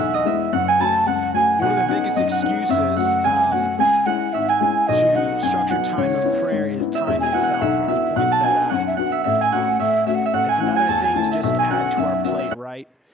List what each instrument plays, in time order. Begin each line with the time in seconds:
Already playing: upright piano E1 B1, harp E5 F#5 G#5
0.00 flute E5
0.14 harp D#5, flute D#5
0.25 upright piano G#3 B3 E4, harp E5, flute E5
0.53 upright piano F#1 F#2, harp F#5, flute F#5
0.68 harp G#5, flute G#5
0.79 upright piano A3 C#4 F#4, harp A5, flute B5
0.85 flute A5
1.07 upright piano C#2, flute F#5, harp F#5
1.34 upright piano A3 C#4 F#4, flute G#5, harp G#5
1.60 upright piano B1 B2, flute F#5, harp F#5
1.77 harp G#5
1.88 upright piano B3 C#4 D#4, flute F#5, harp F#5
2.15 upright piano F#2, flute D#5, harp D#5
2.31 flute F#5, harp F#5
2.42 upright piano B3 C#4 D#4, harp F#5, flute F#5
2.69 upright piano F#1 F#2, harp E5, flute E5
2.96 upright piano A3 C#4 F#4, harp F#5, flute F#5
3.24 upright piano C#2, harp G#5, flute G#5
3.51 upright piano A3 C#4 F#4, harp F#5, flute F#5
3.79 upright piano C#2, flute G#5, harp G#5
4.06 upright piano G#3 C#4 E4, flute F#5, harp F#5
4.33 upright piano G#1, flute E5, harp E5
4.49 flute G#5, harp G#5
4.60 upright piano G#3 C#4 E4, flute G#5, harp G#5
4.87 upright piano B1 B2, flute D#5, harp D#5
5.15 upright piano F#3 B3 D#4, flute F#5, harp F#5
5.43 upright piano F#2, flute G#5, harp G#5
5.70 upright piano F#3 B3 D#4, flute F#5, harp F#5
5.97 upright piano C#2 C#3, flute C#5, harp C#5
6.24 upright piano B3 C#4 E4
6.52 upright piano G#2
6.79 upright piano B3 C#4 E4
6.94 flute E5, harp E5
7.06 upright piano E1 E2, flute E5, harp E5
7.20 flute G#5, harp G#5
7.33 upright piano B3 E4 F#4, flute F#5, harp F#5
7.43 harp F#5
7.53 harp F#5
7.61 upright piano B1, flute E5, harp E5
7.88 upright piano B3 E4 F#4, harp E5, flute E5
8.16 upright piano B1 B2, harp F#5, flute F#5
8.31 harp A5, flute A5
8.43 upright piano B3 D4 F#4, harp G#5, flute G#5
8.70 upright piano F#2, harp F#5, flute F#5
8.87 flute E5
8.97 upright piano B3 D4 F#4, harp F#5, flute F#5
9.12 harp E5, flute E5
9.24 upright piano A1 A2, harp E5, flute E5
9.41 harp G#5, flute G#5
9.52 upright piano A3 C#4 F#4, flute F#5, harp F#5
9.79 upright piano A2, harp E5, flute E5
10.06 upright piano A3 C#4 F#4, harp E5, flute E5
10.15 flute F#5
10.26 harp E5, flute E5
10.33 upright piano A1 A2, harp F#5, flute F#5
10.49 harp G#5, flute G#5
10.60 upright piano A3 C#4 E4, harp F#5
10.65 flute F#5
10.76 harp G#5, flute G#5
10.88 upright piano E2, harp A5, flute A5
11.04 harp G#5, flute G#5
11.15 upright piano A3 C#4 E4, harp A5, flute A5
11.31 harp E5, flute E5
11.43 upright piano B1 B2, harp E5, flute E5
11.59 harp G#5, flute G#5
11.70 upright piano B3 C#4 F#4, harp F#5, flute F#5
11.97 upright piano F#2, harp E5, flute E5
12.24 upright piano B3 C#4 F#4, harp E5, flute E5
12.39 harp E5
12.51 upright piano A1 A2, harp F#5